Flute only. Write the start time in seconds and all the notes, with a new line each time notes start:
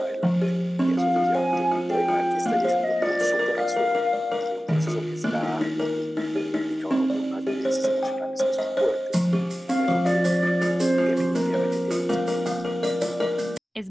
0.97 F5
1.35 G#5
1.90 G5
2.47 F5
2.84 D#5
3.02 D5
3.58 F5
9.69 F5
10.05 D5
10.79 C5
11.16 C5
11.35 A#4